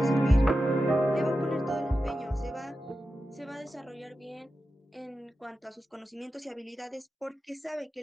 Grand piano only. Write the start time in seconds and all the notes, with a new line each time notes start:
Already playing: C#3 G#3 C4 C#4 A#4
0.48 F4 C5
0.88 G4 D#5
1.68 G#4 F5
2.08 G#4 F5
2.88 F3 A3 A#3 A4 F5